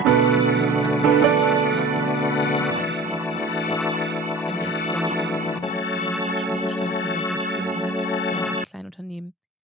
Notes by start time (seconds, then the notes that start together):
0.05 B2 D3 A3 B3 D4 F#4 A4 B4
1.04 D4 A4 B4
1.22 D4 A4 D5
2.71 E3 A3 D4
5.62 F#3 A3 C#4 A4